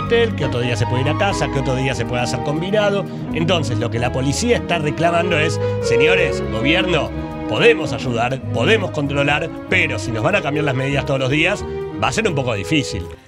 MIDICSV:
0, 0, Header, 1, 9, 480
1, 0, Start_track
1, 0, Key_signature, 5, "minor"
1, 0, Tempo, 426136
1, 705, Time_signature, 6, 3, 24, 8
1, 1676, Tempo, 448766
1, 3596, Tempo, 422833
1, 7436, Tempo, 437637
1, 9836, Tempo, 417246
1, 12716, Tempo, 443787
1, 14652, End_track
2, 0, Start_track
2, 0, Title_t, "Flute"
2, 0, Program_c, 0, 73
2, 700, Note_on_c, 0, 80, 86
2, 768, Note_off_c, 0, 80, 0
2, 937, Note_on_c, 0, 82, 90
2, 1076, Note_on_c, 0, 83, 78
2, 1093, Note_off_c, 0, 82, 0
2, 1185, Note_on_c, 0, 85, 84
2, 1202, Note_off_c, 0, 83, 0
2, 1420, Note_off_c, 0, 85, 0
2, 1427, Note_on_c, 0, 83, 84
2, 1801, Note_on_c, 0, 82, 68
2, 1817, Note_off_c, 0, 83, 0
2, 1909, Note_on_c, 0, 80, 67
2, 1925, Note_off_c, 0, 82, 0
2, 2141, Note_off_c, 0, 80, 0
2, 2147, Note_on_c, 0, 79, 62
2, 3332, Note_off_c, 0, 79, 0
2, 14652, End_track
3, 0, Start_track
3, 0, Title_t, "Violin section"
3, 0, Program_c, 1, 48
3, 696, Note_on_c, 1, 80, 85
3, 786, Note_off_c, 1, 80, 0
3, 948, Note_on_c, 1, 82, 78
3, 996, Note_off_c, 1, 82, 0
3, 1070, Note_on_c, 1, 83, 70
3, 1185, Note_on_c, 1, 85, 77
3, 1186, Note_off_c, 1, 83, 0
3, 1429, Note_off_c, 1, 85, 0
3, 1436, Note_on_c, 1, 83, 67
3, 1797, Note_off_c, 1, 83, 0
3, 1813, Note_on_c, 1, 82, 56
3, 1856, Note_off_c, 1, 82, 0
3, 1923, Note_on_c, 1, 80, 56
3, 2009, Note_off_c, 1, 80, 0
3, 2156, Note_on_c, 1, 79, 65
3, 3337, Note_off_c, 1, 79, 0
3, 3597, Note_on_c, 1, 71, 54
3, 4282, Note_off_c, 1, 71, 0
3, 4332, Note_on_c, 1, 73, 53
3, 5054, Note_off_c, 1, 73, 0
3, 5057, Note_on_c, 1, 75, 52
3, 5766, Note_off_c, 1, 75, 0
3, 5766, Note_on_c, 1, 71, 58
3, 6480, Note_off_c, 1, 71, 0
3, 6485, Note_on_c, 1, 73, 74
3, 7888, Note_off_c, 1, 73, 0
3, 7920, Note_on_c, 1, 80, 54
3, 8639, Note_off_c, 1, 80, 0
3, 8654, Note_on_c, 1, 79, 41
3, 9142, Note_off_c, 1, 79, 0
3, 9844, Note_on_c, 1, 75, 52
3, 10020, Note_off_c, 1, 75, 0
3, 10567, Note_on_c, 1, 73, 51
3, 10739, Note_off_c, 1, 73, 0
3, 11275, Note_on_c, 1, 73, 55
3, 11450, Note_off_c, 1, 73, 0
3, 11987, Note_on_c, 1, 71, 58
3, 12164, Note_off_c, 1, 71, 0
3, 12724, Note_on_c, 1, 70, 52
3, 12894, Note_off_c, 1, 70, 0
3, 13430, Note_on_c, 1, 70, 46
3, 13605, Note_off_c, 1, 70, 0
3, 14154, Note_on_c, 1, 71, 39
3, 14332, Note_off_c, 1, 71, 0
3, 14392, Note_on_c, 1, 71, 39
3, 14652, Note_off_c, 1, 71, 0
3, 14652, End_track
4, 0, Start_track
4, 0, Title_t, "Violin section"
4, 0, Program_c, 2, 48
4, 467, Note_on_c, 2, 70, 76
4, 470, Note_on_c, 2, 75, 73
4, 578, Note_off_c, 2, 70, 0
4, 579, Note_off_c, 2, 75, 0
4, 709, Note_on_c, 2, 75, 61
4, 711, Note_on_c, 2, 68, 60
4, 1386, Note_off_c, 2, 75, 0
4, 1387, Note_off_c, 2, 68, 0
4, 1434, Note_on_c, 2, 75, 59
4, 1437, Note_on_c, 2, 68, 60
4, 2139, Note_off_c, 2, 75, 0
4, 2140, Note_off_c, 2, 68, 0
4, 2161, Note_on_c, 2, 70, 54
4, 2165, Note_on_c, 2, 75, 51
4, 3356, Note_off_c, 2, 75, 0
4, 3378, Note_off_c, 2, 70, 0
4, 4331, Note_on_c, 2, 68, 59
4, 5008, Note_off_c, 2, 68, 0
4, 5046, Note_on_c, 2, 70, 62
4, 5747, Note_off_c, 2, 70, 0
4, 5763, Note_on_c, 2, 71, 73
4, 6478, Note_off_c, 2, 71, 0
4, 6485, Note_on_c, 2, 73, 75
4, 7888, Note_off_c, 2, 73, 0
4, 7926, Note_on_c, 2, 71, 52
4, 8581, Note_off_c, 2, 71, 0
4, 8648, Note_on_c, 2, 73, 55
4, 8977, Note_off_c, 2, 73, 0
4, 9011, Note_on_c, 2, 75, 36
4, 9120, Note_on_c, 2, 76, 42
4, 9126, Note_off_c, 2, 75, 0
4, 9359, Note_off_c, 2, 76, 0
4, 9360, Note_on_c, 2, 75, 50
4, 10030, Note_off_c, 2, 75, 0
4, 10083, Note_on_c, 2, 73, 55
4, 10798, Note_off_c, 2, 73, 0
4, 10804, Note_on_c, 2, 75, 55
4, 11499, Note_off_c, 2, 75, 0
4, 11510, Note_on_c, 2, 71, 58
4, 12225, Note_off_c, 2, 71, 0
4, 12231, Note_on_c, 2, 70, 53
4, 12938, Note_off_c, 2, 70, 0
4, 12954, Note_on_c, 2, 70, 56
4, 13652, Note_off_c, 2, 70, 0
4, 13666, Note_on_c, 2, 71, 43
4, 14652, Note_off_c, 2, 71, 0
4, 14652, End_track
5, 0, Start_track
5, 0, Title_t, "French horn section"
5, 0, Program_c, 3, 60
5, 3607, Note_on_c, 3, 59, 61
5, 3769, Note_off_c, 3, 59, 0
5, 3960, Note_on_c, 3, 61, 55
5, 4015, Note_off_c, 3, 61, 0
5, 4084, Note_on_c, 3, 63, 65
5, 4322, Note_off_c, 3, 63, 0
5, 4331, Note_on_c, 3, 64, 68
5, 4805, Note_off_c, 3, 64, 0
5, 4815, Note_on_c, 3, 61, 61
5, 5052, Note_off_c, 3, 61, 0
5, 5058, Note_on_c, 3, 63, 73
5, 5410, Note_off_c, 3, 63, 0
5, 5415, Note_on_c, 3, 64, 65
5, 5527, Note_off_c, 3, 64, 0
5, 5533, Note_on_c, 3, 63, 67
5, 5759, Note_on_c, 3, 68, 81
5, 5767, Note_off_c, 3, 63, 0
5, 5867, Note_off_c, 3, 68, 0
5, 5996, Note_on_c, 3, 68, 71
5, 6104, Note_off_c, 3, 68, 0
5, 6238, Note_on_c, 3, 71, 89
5, 6474, Note_off_c, 3, 71, 0
5, 6487, Note_on_c, 3, 70, 94
5, 6839, Note_on_c, 3, 68, 69
5, 6842, Note_off_c, 3, 70, 0
5, 6957, Note_off_c, 3, 68, 0
5, 6957, Note_on_c, 3, 66, 79
5, 7189, Note_off_c, 3, 66, 0
5, 7207, Note_on_c, 3, 64, 73
5, 7560, Note_off_c, 3, 64, 0
5, 7561, Note_on_c, 3, 63, 61
5, 7613, Note_off_c, 3, 63, 0
5, 7698, Note_on_c, 3, 64, 74
5, 7921, Note_off_c, 3, 64, 0
5, 7932, Note_on_c, 3, 63, 63
5, 8764, Note_off_c, 3, 63, 0
5, 8771, Note_on_c, 3, 61, 46
5, 8821, Note_off_c, 3, 61, 0
5, 8884, Note_on_c, 3, 59, 45
5, 8936, Note_off_c, 3, 59, 0
5, 9005, Note_on_c, 3, 58, 43
5, 9058, Note_off_c, 3, 58, 0
5, 9133, Note_on_c, 3, 56, 42
5, 9246, Note_off_c, 3, 56, 0
5, 9255, Note_on_c, 3, 58, 41
5, 9370, Note_off_c, 3, 58, 0
5, 9381, Note_on_c, 3, 59, 54
5, 9728, Note_off_c, 3, 59, 0
5, 9736, Note_on_c, 3, 61, 49
5, 9784, Note_off_c, 3, 61, 0
5, 9852, Note_on_c, 3, 63, 56
5, 10081, Note_off_c, 3, 63, 0
5, 10089, Note_on_c, 3, 64, 59
5, 10562, Note_off_c, 3, 64, 0
5, 10566, Note_on_c, 3, 61, 57
5, 10671, Note_off_c, 3, 61, 0
5, 10803, Note_on_c, 3, 63, 61
5, 11149, Note_off_c, 3, 63, 0
5, 11164, Note_on_c, 3, 64, 53
5, 11277, Note_off_c, 3, 64, 0
5, 11282, Note_on_c, 3, 63, 60
5, 11515, Note_off_c, 3, 63, 0
5, 11518, Note_on_c, 3, 68, 72
5, 11623, Note_off_c, 3, 68, 0
5, 11762, Note_on_c, 3, 68, 64
5, 11866, Note_off_c, 3, 68, 0
5, 11998, Note_on_c, 3, 71, 65
5, 12103, Note_off_c, 3, 71, 0
5, 12235, Note_on_c, 3, 63, 76
5, 12588, Note_off_c, 3, 63, 0
5, 12611, Note_on_c, 3, 64, 44
5, 12724, Note_off_c, 3, 64, 0
5, 12729, Note_on_c, 3, 66, 57
5, 12954, Note_on_c, 3, 67, 57
5, 12957, Note_off_c, 3, 66, 0
5, 13307, Note_off_c, 3, 67, 0
5, 13311, Note_on_c, 3, 63, 49
5, 13424, Note_off_c, 3, 63, 0
5, 13426, Note_on_c, 3, 67, 50
5, 13660, Note_off_c, 3, 67, 0
5, 13671, Note_on_c, 3, 68, 50
5, 14381, Note_off_c, 3, 68, 0
5, 14652, End_track
6, 0, Start_track
6, 0, Title_t, "Viola section"
6, 0, Program_c, 4, 48
6, 468, Note_on_c, 4, 63, 60
6, 471, Note_on_c, 4, 61, 63
6, 578, Note_off_c, 4, 63, 0
6, 580, Note_off_c, 4, 61, 0
6, 700, Note_on_c, 4, 63, 67
6, 703, Note_on_c, 4, 59, 68
6, 1382, Note_off_c, 4, 63, 0
6, 1383, Note_off_c, 4, 59, 0
6, 1425, Note_on_c, 4, 59, 60
6, 1425, Note_on_c, 4, 63, 59
6, 2134, Note_off_c, 4, 59, 0
6, 2135, Note_off_c, 4, 63, 0
6, 2150, Note_on_c, 4, 58, 62
6, 2152, Note_on_c, 4, 63, 54
6, 3349, Note_off_c, 4, 63, 0
6, 3373, Note_off_c, 4, 58, 0
6, 3590, Note_on_c, 4, 59, 77
6, 3681, Note_off_c, 4, 59, 0
6, 3971, Note_on_c, 4, 61, 68
6, 4081, Note_on_c, 4, 63, 65
6, 4086, Note_off_c, 4, 61, 0
6, 4171, Note_off_c, 4, 63, 0
6, 4330, Note_on_c, 4, 64, 73
6, 4804, Note_off_c, 4, 64, 0
6, 4813, Note_on_c, 4, 61, 66
6, 4904, Note_off_c, 4, 61, 0
6, 5042, Note_on_c, 4, 63, 76
6, 5133, Note_off_c, 4, 63, 0
6, 5404, Note_on_c, 4, 64, 76
6, 5515, Note_on_c, 4, 63, 78
6, 5522, Note_off_c, 4, 64, 0
6, 5752, Note_on_c, 4, 68, 93
6, 5753, Note_off_c, 4, 63, 0
6, 5983, Note_off_c, 4, 68, 0
6, 5997, Note_on_c, 4, 68, 85
6, 6087, Note_off_c, 4, 68, 0
6, 6240, Note_on_c, 4, 71, 87
6, 6331, Note_off_c, 4, 71, 0
6, 6474, Note_on_c, 4, 70, 99
6, 6828, Note_off_c, 4, 70, 0
6, 6841, Note_on_c, 4, 68, 96
6, 6948, Note_on_c, 4, 66, 81
6, 6958, Note_off_c, 4, 68, 0
6, 7185, Note_off_c, 4, 66, 0
6, 7189, Note_on_c, 4, 64, 92
6, 7545, Note_off_c, 4, 64, 0
6, 7568, Note_on_c, 4, 63, 76
6, 7680, Note_off_c, 4, 63, 0
6, 7680, Note_on_c, 4, 64, 70
6, 7916, Note_off_c, 4, 64, 0
6, 7921, Note_on_c, 4, 63, 80
6, 8742, Note_off_c, 4, 63, 0
6, 8767, Note_on_c, 4, 61, 51
6, 8874, Note_on_c, 4, 59, 51
6, 8881, Note_off_c, 4, 61, 0
6, 8993, Note_off_c, 4, 59, 0
6, 9008, Note_on_c, 4, 58, 49
6, 9124, Note_off_c, 4, 58, 0
6, 9126, Note_on_c, 4, 56, 45
6, 9245, Note_off_c, 4, 56, 0
6, 9253, Note_on_c, 4, 58, 43
6, 9367, Note_on_c, 4, 59, 67
6, 9369, Note_off_c, 4, 58, 0
6, 9714, Note_off_c, 4, 59, 0
6, 9723, Note_on_c, 4, 61, 60
6, 9768, Note_off_c, 4, 61, 0
6, 9833, Note_on_c, 4, 63, 63
6, 9925, Note_off_c, 4, 63, 0
6, 10074, Note_on_c, 4, 64, 64
6, 10545, Note_off_c, 4, 64, 0
6, 10565, Note_on_c, 4, 61, 58
6, 10792, Note_on_c, 4, 63, 67
6, 10795, Note_off_c, 4, 61, 0
6, 11151, Note_off_c, 4, 63, 0
6, 11164, Note_on_c, 4, 64, 73
6, 11272, Note_on_c, 4, 63, 67
6, 11277, Note_off_c, 4, 64, 0
6, 11510, Note_off_c, 4, 63, 0
6, 11515, Note_on_c, 4, 68, 80
6, 11607, Note_off_c, 4, 68, 0
6, 11749, Note_on_c, 4, 68, 70
6, 11982, Note_off_c, 4, 68, 0
6, 11997, Note_on_c, 4, 71, 68
6, 12226, Note_off_c, 4, 71, 0
6, 12226, Note_on_c, 4, 63, 75
6, 12318, Note_off_c, 4, 63, 0
6, 12605, Note_on_c, 4, 64, 59
6, 12712, Note_on_c, 4, 66, 66
6, 12719, Note_off_c, 4, 64, 0
6, 12948, Note_off_c, 4, 66, 0
6, 12958, Note_on_c, 4, 67, 67
6, 13308, Note_off_c, 4, 67, 0
6, 13322, Note_on_c, 4, 63, 56
6, 13425, Note_on_c, 4, 67, 49
6, 13430, Note_off_c, 4, 63, 0
6, 13512, Note_off_c, 4, 67, 0
6, 13664, Note_on_c, 4, 68, 53
6, 14377, Note_off_c, 4, 68, 0
6, 14652, End_track
7, 0, Start_track
7, 0, Title_t, "Timpani"
7, 0, Program_c, 5, 47
7, 2154, Note_on_c, 5, 51, 36
7, 2231, Note_off_c, 5, 51, 0
7, 2244, Note_on_c, 5, 51, 39
7, 2316, Note_off_c, 5, 51, 0
7, 2329, Note_on_c, 5, 51, 36
7, 2398, Note_off_c, 5, 51, 0
7, 2410, Note_on_c, 5, 51, 33
7, 2479, Note_off_c, 5, 51, 0
7, 2492, Note_on_c, 5, 51, 38
7, 2561, Note_off_c, 5, 51, 0
7, 2574, Note_on_c, 5, 51, 40
7, 2643, Note_off_c, 5, 51, 0
7, 2656, Note_on_c, 5, 51, 47
7, 2729, Note_off_c, 5, 51, 0
7, 2742, Note_on_c, 5, 51, 48
7, 2811, Note_off_c, 5, 51, 0
7, 2824, Note_on_c, 5, 51, 54
7, 2898, Note_off_c, 5, 51, 0
7, 2911, Note_on_c, 5, 51, 57
7, 2990, Note_off_c, 5, 51, 0
7, 3003, Note_on_c, 5, 51, 69
7, 3072, Note_off_c, 5, 51, 0
7, 3085, Note_on_c, 5, 51, 72
7, 3160, Note_off_c, 5, 51, 0
7, 3172, Note_on_c, 5, 51, 64
7, 3252, Note_off_c, 5, 51, 0
7, 3263, Note_on_c, 5, 51, 75
7, 3334, Note_off_c, 5, 51, 0
7, 3347, Note_on_c, 5, 51, 74
7, 3412, Note_off_c, 5, 51, 0
7, 3425, Note_on_c, 5, 51, 89
7, 3504, Note_off_c, 5, 51, 0
7, 3515, Note_on_c, 5, 51, 98
7, 3590, Note_off_c, 5, 51, 0
7, 14652, End_track
8, 0, Start_track
8, 0, Title_t, "Cello section"
8, 0, Program_c, 6, 48
8, 0, Note_on_c, 6, 61, 79
8, 677, Note_off_c, 6, 61, 0
8, 711, Note_on_c, 6, 63, 75
8, 1418, Note_off_c, 6, 63, 0
8, 1428, Note_on_c, 6, 68, 66
8, 2150, Note_off_c, 6, 68, 0
8, 2150, Note_on_c, 6, 67, 55
8, 3215, Note_off_c, 6, 67, 0
8, 3595, Note_on_c, 6, 44, 58
8, 4281, Note_off_c, 6, 44, 0
8, 4327, Note_on_c, 6, 40, 54
8, 5037, Note_off_c, 6, 40, 0
8, 5054, Note_on_c, 6, 43, 59
8, 5765, Note_off_c, 6, 43, 0
8, 5767, Note_on_c, 6, 44, 66
8, 6466, Note_off_c, 6, 44, 0
8, 6480, Note_on_c, 6, 37, 67
8, 7911, Note_on_c, 6, 39, 54
8, 7914, Note_off_c, 6, 37, 0
8, 8620, Note_off_c, 6, 39, 0
8, 8635, Note_on_c, 6, 39, 45
8, 9123, Note_off_c, 6, 39, 0
8, 9373, Note_on_c, 6, 44, 61
8, 9930, Note_off_c, 6, 44, 0
8, 10080, Note_on_c, 6, 40, 56
8, 10647, Note_off_c, 6, 40, 0
8, 10802, Note_on_c, 6, 43, 60
8, 11363, Note_off_c, 6, 43, 0
8, 11508, Note_on_c, 6, 44, 62
8, 12074, Note_off_c, 6, 44, 0
8, 12229, Note_on_c, 6, 37, 59
8, 12804, Note_off_c, 6, 37, 0
8, 12959, Note_on_c, 6, 39, 54
8, 13518, Note_off_c, 6, 39, 0
8, 13671, Note_on_c, 6, 44, 49
8, 14244, Note_off_c, 6, 44, 0
8, 14389, Note_on_c, 6, 39, 39
8, 14652, Note_off_c, 6, 39, 0
8, 14652, End_track
9, 0, Start_track
9, 0, Title_t, "Double bass section"
9, 0, Program_c, 7, 48
9, 0, Note_on_c, 7, 31, 86
9, 584, Note_off_c, 7, 31, 0
9, 696, Note_on_c, 7, 32, 66
9, 1380, Note_off_c, 7, 32, 0
9, 1421, Note_on_c, 7, 35, 72
9, 2146, Note_off_c, 7, 35, 0
9, 2146, Note_on_c, 7, 39, 60
9, 3371, Note_off_c, 7, 39, 0
9, 3596, Note_on_c, 7, 32, 57
9, 4281, Note_off_c, 7, 32, 0
9, 4328, Note_on_c, 7, 28, 61
9, 5037, Note_off_c, 7, 28, 0
9, 5053, Note_on_c, 7, 31, 64
9, 5758, Note_on_c, 7, 32, 73
9, 5765, Note_off_c, 7, 31, 0
9, 6461, Note_off_c, 7, 32, 0
9, 6476, Note_on_c, 7, 37, 79
9, 7912, Note_off_c, 7, 37, 0
9, 7921, Note_on_c, 7, 39, 53
9, 8625, Note_off_c, 7, 39, 0
9, 8649, Note_on_c, 7, 39, 52
9, 9130, Note_off_c, 7, 39, 0
9, 9367, Note_on_c, 7, 32, 58
9, 9926, Note_off_c, 7, 32, 0
9, 10086, Note_on_c, 7, 28, 64
9, 10650, Note_off_c, 7, 28, 0
9, 10793, Note_on_c, 7, 31, 64
9, 11359, Note_off_c, 7, 31, 0
9, 11507, Note_on_c, 7, 32, 70
9, 12073, Note_off_c, 7, 32, 0
9, 12224, Note_on_c, 7, 37, 66
9, 12802, Note_off_c, 7, 37, 0
9, 12950, Note_on_c, 7, 39, 64
9, 13513, Note_off_c, 7, 39, 0
9, 13658, Note_on_c, 7, 32, 51
9, 14237, Note_off_c, 7, 32, 0
9, 14386, Note_on_c, 7, 39, 50
9, 14652, Note_off_c, 7, 39, 0
9, 14652, End_track
0, 0, End_of_file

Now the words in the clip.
hotel, que otro día se puede ir a casa, que otro día se puede hacer combinado. Entonces, lo que la policía está reclamando es, señores, gobierno, podemos ayudar, podemos controlar, pero si nos van a cambiar las medidas todos los días, va a ser un poco difícil.